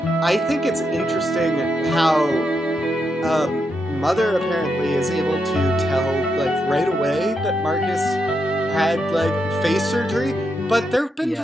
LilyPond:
<<
  \new Staff \with { instrumentName = "Clean electric guitar" } { \time 4/4 \key e \mixolydian \tempo 4 = 66 e''4 e''4 d''4 b'8. r16 | r8 cis''16 cis''16 b'8. cis''16 e''8. e''16 fis''8 e''8 | g''8 fis''8 e''8. d''16 d''4. r8 | }
  \new Staff \with { instrumentName = "Cello" } { \time 4/4 \key e \mixolydian e'1 | fis'1 | g'2 a'4 g'8 fis'8 | }
  \new Staff \with { instrumentName = "String section" } { \time 4/4 \key e \mixolydian <gis b d' e' b'>1 | <fis a cis' e' a'>1 | <g b d' b'>1 | }
  \new Staff \with { instrumentName = "Steel-string acoustic guitar" } { \time 4/4 \key e \mixolydian << { r16 gis'8 d'8 gis'8 gis'8 gis'8 d'8 gis'8 gis'16 | r16 e'8 a8 a'8 e'8 e'8 a8 a'8 e'16 | r16 d'8 b4 d'8 d'8 b8 fis'8 d'16 | } \\ { e8 b8 b,8 b8 e8 b8 b,8 b8 | fis,8 fis8 cis8 fis8 fis,8 fis8 cis8 fis8 | g,8 g8 d8 g8 g,8 g8 d8 g8 | } >> }
>>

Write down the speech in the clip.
I think it's interesting how um, Mother apparently is able to tell like right away that Marcus had like face surgery, but there've been yeah.